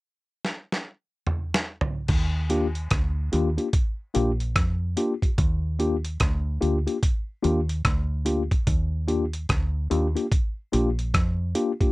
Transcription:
0.45 snare medium
0.72 snare medium
1.27 mid tom medium
1.54 snare medium
1.81 floor tom medium
2.08 2.87 D#2 loud
2.08 kick loud
2.08 crash medium
2.50 2.66 A#3 medium
2.50 2.66 D4 medium
2.50 2.66 F4 medium
2.50 2.66 G4 loud
2.50 closed hi-hat medium
2.75 closed hi-hat medium
2.91 3.30 D2 medium
2.91 kick loud
2.91 cross-stick loud
2.91 closed hi-hat medium
3.32 3.57 D#2 medium
3.32 3.48 A#3 medium
3.32 3.48 D4 medium
3.32 3.49 F4 medium
3.32 3.49 G4 medium
3.32 closed hi-hat medium
3.57 3.67 A#3 medium
3.57 3.67 D4 medium
3.57 3.68 F4 medium
3.57 3.68 G4 medium
3.57 closed hi-hat soft
3.73 kick loud
3.73 closed hi-hat medium
4.14 4.54 A#1 medium
4.14 4.30 A#3 medium
4.14 4.30 D4 medium
4.14 4.31 F4 medium
4.14 4.31 G4 loud
4.14 closed hi-hat medium
4.40 closed hi-hat soft
4.56 4.94 F2 medium
4.56 kick loud
4.56 cross-stick loud
4.56 closed hi-hat medium
4.97 5.13 A#3 medium
4.97 5.13 D4 medium
4.97 5.13 F4 medium
4.97 5.13 G4 medium
4.97 closed hi-hat medium
5.22 5.29 F4 soft
5.22 5.29 G4 soft
5.22 kick medium
5.22 closed hi-hat soft
5.38 6.16 D#2 loud
5.38 kick loud
5.38 closed hi-hat medium
5.79 5.95 A#3 medium
5.79 5.95 D4 medium
5.79 5.95 F4 medium
5.79 5.96 G4 loud
5.79 closed hi-hat medium
6.05 closed hi-hat medium
6.20 6.59 D2 medium
6.20 kick loud
6.20 cross-stick loud
6.20 closed hi-hat medium
6.61 6.86 D2 medium
6.61 6.77 A#3 medium
6.61 6.77 D4 medium
6.61 6.77 F4 medium
6.61 6.77 G4 medium
6.61 closed hi-hat medium
6.86 6.96 A#3 medium
6.86 6.97 D4 medium
6.86 6.97 F4 medium
6.86 6.97 G4 medium
6.86 closed hi-hat medium
7.03 kick loud
7.03 closed hi-hat medium
7.43 7.82 D#2 medium
7.43 7.59 A#3 medium
7.43 7.59 D4 medium
7.43 7.59 F4 medium
7.43 7.59 G4 loud
7.43 closed hi-hat medium
7.69 closed hi-hat soft
7.85 8.48 D2 medium
7.85 kick loud
7.85 cross-stick loud
7.85 closed hi-hat medium
8.25 8.42 A#3 medium
8.25 8.42 D4 medium
8.25 8.42 F4 medium
8.25 8.42 G4 medium
8.25 closed hi-hat medium
8.51 kick medium
8.51 closed hi-hat soft
8.67 9.46 D#2 medium
8.67 kick loud
8.67 closed hi-hat medium
9.08 9.24 A#3 medium
9.08 9.24 D4 medium
9.08 9.24 F4 medium
9.08 9.24 G4 medium
9.08 closed hi-hat medium
9.33 closed hi-hat medium
9.49 9.88 D2 medium
9.49 kick loud
9.49 cross-stick loud
9.49 closed hi-hat medium
9.90 10.15 D#2 medium
9.90 10.06 A#3 medium
9.90 10.07 D4 medium
9.90 10.07 F4 medium
9.90 10.07 G4 medium
9.90 closed hi-hat medium
10.15 10.26 A#3 medium
10.15 10.26 D4 medium
10.15 10.26 F4 medium
10.15 10.26 G4 medium
10.15 closed hi-hat soft
10.32 kick loud
10.32 closed hi-hat medium
10.72 11.12 A#1 medium
10.72 10.89 A#3 medium
10.72 10.89 D4 medium
10.72 10.89 F4 medium
10.72 10.89 G4 medium
10.72 closed hi-hat medium
10.99 closed hi-hat soft
11.14 11.53 F2 medium
11.14 kick loud
11.14 cross-stick medium
11.14 closed hi-hat medium
11.55 11.71 A#3 medium
11.55 11.71 D4 medium
11.55 11.71 F4 medium
11.55 11.71 G4 medium
11.55 closed hi-hat medium
11.80 11.90 A#3 medium
11.80 11.91 D4 medium
11.80 11.91 F4 medium
11.80 11.91 G4 medium
11.80 kick medium
11.80 closed hi-hat soft

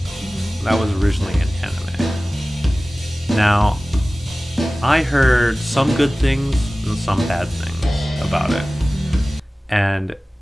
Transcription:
0.04 0.35 F1 loud
0.04 open hi-hat medium
0.36 0.68 F1 loud
0.36 open hi-hat medium
0.69 1.00 F1 medium
0.69 snare loud
0.69 open hi-hat medium
1.01 1.33 F1 medium
1.01 kick medium
1.01 open hi-hat medium
1.19 snare soft
1.34 1.65 F1 loud
1.34 kick loud
1.34 open hi-hat medium
1.66 1.97 F1 medium
1.66 open hi-hat medium
1.99 2.30 F1 medium
1.99 snare loud
1.99 open hi-hat loud
2.30 2.62 D2 medium
2.30 open hi-hat medium
2.64 3.26 E1 loud
2.64 kick loud
2.64 open hi-hat medium
2.97 open hi-hat medium
3.29 3.60 E1 medium
3.29 snare loud
3.29 open hi-hat medium
3.61 3.92 E1 loud
3.61 kick medium
3.61 open hi-hat medium
3.93 4.24 E1 loud
3.93 kick loud
3.93 open hi-hat medium
4.26 4.57 E1 medium
4.26 open hi-hat medium
4.57 4.89 E1 loud
4.57 snare loud
4.57 open hi-hat medium
4.90 5.21 B1 medium
4.90 open hi-hat medium
5.22 5.54 A1 loud
5.22 kick loud
5.22 open hi-hat medium
5.55 5.87 A1 medium
5.55 open hi-hat medium
5.72 snare soft
5.87 6.19 A1 medium
5.87 snare loud
5.87 open hi-hat medium
6.20 6.51 A1 medium
6.20 kick medium
6.20 open hi-hat medium
6.52 6.84 A1 medium
6.52 kick loud
6.52 open hi-hat medium
6.85 7.17 A1 loud
6.85 open hi-hat medium
7.17 7.49 A1 medium
7.17 snare loud
7.17 open hi-hat loud
7.50 7.82 E2 medium
7.50 open hi-hat medium
7.82 8.45 D2 loud
7.82 kick loud
7.82 crash loud
8.16 open hi-hat medium
8.48 8.79 D2 medium
8.48 snare loud
8.48 open hi-hat medium
8.81 9.12 D2 medium
8.81 kick medium
8.81 open hi-hat medium
9.13 9.40 D2 loud
9.13 kick loud
9.13 open hi-hat medium

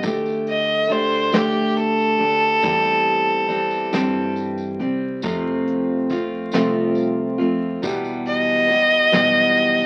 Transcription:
0.02 1.30 D2 medium
0.02 0.87 D3 medium
0.02 0.88 A3 medium
0.02 0.91 G4 medium
0.02 kick medium
0.02 closed hi-hat medium
0.02 tambourine medium
0.26 tambourine soft
0.47 0.93 D#5 medium
0.47 closed hi-hat soft
0.88 1.32 D3 medium
0.88 1.32 A3 medium
0.88 1.33 D4 medium
0.88 1.32 G4 medium
0.88 1.37 C5 medium
0.88 closed hi-hat soft
0.88 tambourine soft
1.12 tambourine soft
1.32 2.16 D2 medium
1.32 2.21 D3 medium
1.32 2.20 A3 medium
1.32 2.18 D4 medium
1.32 2.17 G4 medium
1.32 1.78 G4 medium
1.32 snare medium
1.32 closed hi-hat medium
1.32 tambourine medium
1.76 4.32 A4 medium
1.76 closed hi-hat soft
1.76 tambourine soft
1.97 tambourine soft
2.18 2.61 D2 medium
2.18 2.62 A3 soft
2.18 2.63 D4 soft
2.18 2.62 G4 soft
2.18 closed hi-hat soft
2.62 3.89 E2 medium
2.62 3.46 E3 medium
2.62 3.47 G3 medium
2.62 3.49 C4 medium
2.62 3.49 G4 medium
2.62 kick medium
2.62 closed hi-hat medium
2.62 tambourine medium
2.84 tambourine soft
3.07 closed hi-hat soft
3.48 3.92 E3 medium
3.48 3.92 G3 medium
3.48 3.92 C4 medium
3.48 3.91 G4 medium
3.48 closed hi-hat soft
3.48 tambourine soft
3.71 tambourine soft
3.93 4.76 G2 medium
3.93 4.80 E3 medium
3.93 4.80 G3 medium
3.93 4.79 C4 medium
3.93 4.78 G4 medium
3.93 snare medium
3.93 closed hi-hat medium
3.93 tambourine medium
4.36 closed hi-hat soft
4.36 tambourine soft
4.58 tambourine soft
4.79 5.21 C2 medium
4.79 5.24 G3 soft
4.79 5.22 C4 soft
4.79 5.23 G4 medium
4.79 closed hi-hat soft
5.22 6.09 F2 medium
5.22 6.49 F2 medium
5.22 6.10 C3 medium
5.22 6.08 F3 medium
5.22 6.09 A3 medium
5.22 6.10 C4 medium
5.22 6.10 F4 medium
5.22 kick medium
5.22 closed hi-hat medium
5.22 tambourine medium
5.68 closed hi-hat soft
6.10 6.53 F3 medium
6.10 6.52 A3 medium
6.10 6.52 C4 medium
6.10 6.52 F4 medium
6.10 kick medium
6.10 closed hi-hat medium
6.10 tambourine soft
6.52 7.36 C2 medium
6.52 7.40 F2 medium
6.52 7.40 C3 medium
6.52 7.40 F3 medium
6.52 7.39 A3 medium
6.52 7.38 C4 medium
6.52 7.37 F4 medium
6.52 snare medium
6.52 closed hi-hat medium
6.52 tambourine medium
6.95 closed hi-hat soft
6.95 tambourine soft
7.38 7.80 F2 medium
7.38 7.83 F3 soft
7.38 7.83 A3 soft
7.38 7.83 C4 medium
7.38 7.82 F4 medium
7.38 closed hi-hat soft
7.82 8.69 E2 medium
7.82 9.09 E2 medium
7.82 8.69 B2 medium
7.82 8.67 E3 medium
7.82 8.69 G3 medium
7.82 8.68 B3 medium
7.82 8.70 G4 medium
7.82 kick medium
7.82 closed hi-hat medium
7.82 tambourine loud
8.04 tambourine soft
8.27 9.85 D#5 loud
8.27 closed hi-hat soft
8.68 9.11 E3 medium
8.68 9.11 G3 medium
8.68 9.11 B3 medium
8.68 9.11 G4 medium
8.68 closed hi-hat medium
8.68 tambourine soft
8.91 tambourine soft
9.12 9.85 B1 medium
9.12 9.85 E2 medium
9.12 9.85 B2 medium
9.12 9.85 E3 medium
9.12 9.85 G3 medium
9.12 9.85 B3 medium
9.12 9.85 G4 medium
9.12 snare medium
9.12 closed hi-hat medium
9.12 tambourine medium
9.55 closed hi-hat soft
9.55 tambourine soft
9.77 tambourine soft

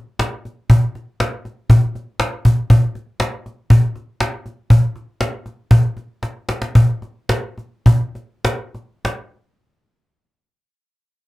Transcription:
0.19 cajon slap loud
0.45 cajon slap soft
0.70 cajon bass loud
0.95 cajon slap soft
1.20 cajon slap loud
1.45 cajon slap soft
1.70 cajon bass loud
1.95 cajon slap soft
2.20 cajon slap loud
2.45 cajon bass medium
2.70 cajon bass loud
2.95 cajon slap soft
3.20 cajon slap loud
3.46 cajon slap soft
3.70 cajon bass loud
3.96 cajon slap soft
4.20 cajon slap loud
4.46 cajon slap soft
4.70 cajon bass loud
4.96 cajon slap soft
5.21 cajon slap loud
5.46 cajon slap soft
5.71 cajon bass loud
5.97 cajon slap soft
6.23 cajon slap medium
6.49 cajon slap medium
6.62 cajon slap medium
6.75 cajon bass loud
7.02 cajon slap soft
7.29 cajon slap loud
7.58 cajon slap soft
7.86 cajon bass loud
8.15 cajon slap soft
8.45 cajon slap loud
8.75 cajon slap soft
9.05 cajon slap medium

